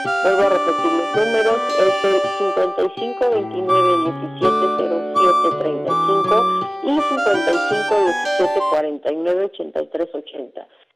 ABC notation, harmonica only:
X:1
M:12/8
L:1/16
Q:3/8=55
K:Glyd
V:1 name="Harmonica"
=f2 d4 g2 d8 z4 d'2 z2 | d'2 z2 d'2 z2 d'2 d'2 z2 d =f g f g a ^g =g a =c' |]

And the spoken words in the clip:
vuelvo a repetir los números, es el 55 29 17 07 35 y 55 17 49 83 80.